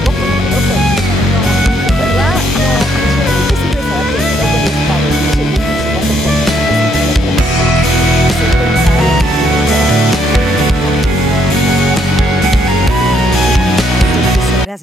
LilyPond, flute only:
\new Staff \with { instrumentName = "Flute" } { \time 4/4 \key fis \mixolydian \tempo 4 = 131 cis''8. fis''8. gis''4 r8 fis''4 | e''4 r8 dis''8 cis''4 b'8 ais'8 | b'8. e''8. gis''4 r8 fis''4 | e''4 r8 d''8 e''4. r8 |
r8 e''8 fis''4 fis''4. ais''8 | a''8 fis''8 e''4 d''4. r8 | r8 e''8 fis''4 fis''4. ais''8 | b''8 ais''8 gis''4 fis''4. r8 | }